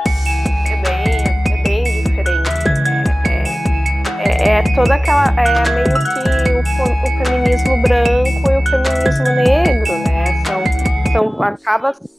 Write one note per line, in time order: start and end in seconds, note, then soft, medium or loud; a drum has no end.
0.06 0.44 C#2 loud
0.06 9.62 C#3 medium
0.06 9.62 E3 medium
0.06 6.42 G#3 medium
0.06 9.62 E4 medium
0.06 0.25 C#7 loud
0.06 kick loud
0.06 closed hi-hat medium
0.06 crash loud
0.25 0.82 G#5 medium
0.25 0.63 E7 medium
0.25 open hi-hat medium
0.46 1.03 C#2 loud
0.46 kick medium
0.46 closed hi-hat medium
0.66 1.03 C#7 medium
0.66 closed hi-hat medium
0.86 1.62 F#5 loud
0.86 clap loud
0.86 closed hi-hat medium
1.06 1.25 C#2 loud
1.06 1.25 C7 medium
1.06 kick medium
1.06 closed hi-hat soft
1.12 closed hi-hat medium
1.19 closed hi-hat medium
1.26 1.45 C#2 loud
1.26 1.45 C#7 medium
1.26 kick loud
1.26 closed hi-hat medium
1.46 1.65 C#2 loud
1.46 1.65 D#7 medium
1.46 kick loud
1.46 closed hi-hat medium
1.65 2.04 C#2 loud
1.65 1.84 E7 loud
1.65 kick loud
1.65 closed hi-hat medium
1.85 2.23 C#7 medium
1.85 open hi-hat medium
2.06 2.47 C#2 loud
2.06 kick medium
2.06 closed hi-hat medium
2.26 2.45 F#6 medium
2.26 closed hi-hat medium
2.46 2.65 D#2 loud
2.46 2.83 E5 medium
2.46 clap loud
2.46 closed hi-hat medium
2.51 closed hi-hat medium
2.56 closed hi-hat medium
2.61 closed hi-hat medium
2.66 3.04 C#3 loud
2.66 2.84 G#6 medium
2.66 kick medium
2.66 closed hi-hat soft
2.76 closed hi-hat medium
2.85 3.05 F#5 medium
2.85 3.23 G#6 medium
2.85 closed hi-hat medium
3.06 3.25 C#2 loud
3.06 3.25 G#5 medium
3.06 kick loud
3.06 closed hi-hat medium
3.25 3.45 C#2 loud
3.25 3.44 C#7 loud
3.25 kick loud
3.25 closed hi-hat medium
3.45 4.02 G#5 medium
3.45 3.83 E7 medium
3.45 open hi-hat medium
3.65 4.04 C#2 loud
3.65 kick medium
3.65 closed hi-hat medium
3.86 4.23 C#7 medium
3.86 closed hi-hat medium
4.05 4.82 F#5 medium
4.05 clap loud
4.05 closed hi-hat medium
4.26 4.45 C#2 loud
4.26 4.45 C7 medium
4.26 kick medium
4.26 closed hi-hat soft
4.32 closed hi-hat medium
4.39 closed hi-hat medium
4.45 4.65 C#2 loud
4.45 4.64 C#7 medium
4.45 kick loud
4.45 closed hi-hat medium
4.65 4.85 C#2 loud
4.65 4.84 D#7 medium
4.65 kick loud
4.65 closed hi-hat medium
4.86 5.17 C#2 loud
4.86 5.05 E7 loud
4.86 kick loud
4.86 closed hi-hat medium
5.05 5.43 C#7 medium
5.05 open hi-hat medium
5.16 5.25 G#2 loud
5.25 5.83 C#2 loud
5.25 kick medium
5.25 closed hi-hat medium
5.46 5.64 F#6 medium
5.46 closed hi-hat medium
5.56 clap medium
5.65 6.03 E5 medium
5.65 5.94 G#6 medium
5.65 clap loud
5.65 closed hi-hat medium
5.86 6.05 C#3 loud
5.86 kick medium
5.86 closed hi-hat medium
5.91 closed hi-hat medium
5.95 6.05 E6 medium
5.95 closed hi-hat medium
6.01 closed hi-hat medium
6.05 6.25 F#5 medium
6.05 6.24 F#6 medium
6.05 closed hi-hat medium
6.11 closed hi-hat medium
6.16 closed hi-hat medium
6.21 closed hi-hat soft
6.25 6.45 C#2 loud
6.25 6.45 E5 medium
6.25 6.45 G#6 medium
6.25 kick loud
6.25 closed hi-hat medium
6.32 closed hi-hat medium
6.39 closed hi-hat medium
6.46 6.84 C#2 loud
6.46 11.19 G#3 medium
6.46 6.65 C#7 loud
6.46 kick loud
6.46 closed hi-hat medium
6.65 7.22 G#5 medium
6.65 7.03 E7 medium
6.65 open hi-hat medium
6.86 7.43 C#2 loud
6.86 kick medium
6.86 closed hi-hat medium
7.06 7.43 C#7 medium
7.06 closed hi-hat medium
7.25 8.02 F#5 loud
7.25 clap loud
7.25 closed hi-hat medium
7.46 7.65 C#2 loud
7.46 7.65 C7 medium
7.46 kick medium
7.46 closed hi-hat soft
7.52 closed hi-hat medium
7.59 closed hi-hat medium
7.66 7.85 C#2 loud
7.66 7.85 C#7 medium
7.66 kick loud
7.66 closed hi-hat medium
7.85 8.05 C#2 loud
7.85 8.05 D#7 medium
7.85 kick loud
7.85 closed hi-hat medium
8.05 8.44 C#2 loud
8.05 8.24 E7 loud
8.05 kick loud
8.05 closed hi-hat medium
8.25 8.63 C#7 medium
8.25 open hi-hat medium
8.46 8.87 C#2 loud
8.46 kick medium
8.46 closed hi-hat medium
8.66 8.85 F#6 medium
8.66 closed hi-hat medium
8.85 9.05 D#2 loud
8.85 9.23 E5 medium
8.85 clap loud
8.85 closed hi-hat medium
8.90 closed hi-hat medium
8.96 closed hi-hat medium
9.01 closed hi-hat medium
9.06 9.44 C#3 loud
9.06 9.24 G#6 medium
9.06 kick medium
9.16 closed hi-hat medium
9.25 9.45 F#5 medium
9.25 9.63 G#6 medium
9.25 closed hi-hat medium
9.46 9.65 C#2 loud
9.46 9.65 G#5 medium
9.46 kick loud
9.46 closed hi-hat medium
9.65 9.85 C#2 loud
9.65 11.19 C#3 medium
9.65 11.19 E3 medium
9.65 11.19 E4 medium
9.65 9.84 C#7 loud
9.65 kick loud
9.65 closed hi-hat medium
9.85 10.42 G#5 medium
9.85 10.23 E7 medium
9.85 open hi-hat medium
10.06 10.44 C#2 loud
10.06 kick medium
10.06 closed hi-hat medium
10.26 10.63 C#7 medium
10.26 closed hi-hat medium
10.46 11.19 F#5 medium
10.46 clap loud
10.46 closed hi-hat medium
10.66 10.85 C#2 loud
10.66 10.85 C7 medium
10.66 kick medium
10.66 closed hi-hat soft
10.72 closed hi-hat medium
10.79 closed hi-hat medium
10.85 11.05 C#2 loud
10.85 11.04 C#7 medium
10.85 kick loud
10.85 closed hi-hat medium
11.06 11.19 C#2 loud
11.06 11.19 D#7 medium
11.06 kick loud
11.06 closed hi-hat medium